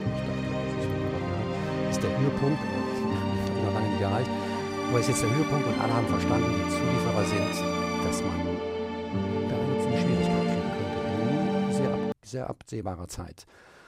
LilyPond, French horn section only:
\new Staff \with { instrumentName = "French horn section" } { \time 4/4 \key g \minor \tempo 4 = 79 << { g'1~ | g'1 | a'1 | a'2 a'2 | } \\ { g1 | g1~ | g1 | bes,2 bes,2 | } >> }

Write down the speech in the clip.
ich dachte, das ist schon anderthalb Jahre, ist der Höhepunkt, aber wir haben ihn, glaube ich, noch lange nicht erreicht. Aber ist jetzt der Höhepunkt und alle haben verstanden, die Zulieferer sind, dass man da jetzt eine Schwierigkeit kriegen könnte in sehr, ab, sehr absehbarer Zeit.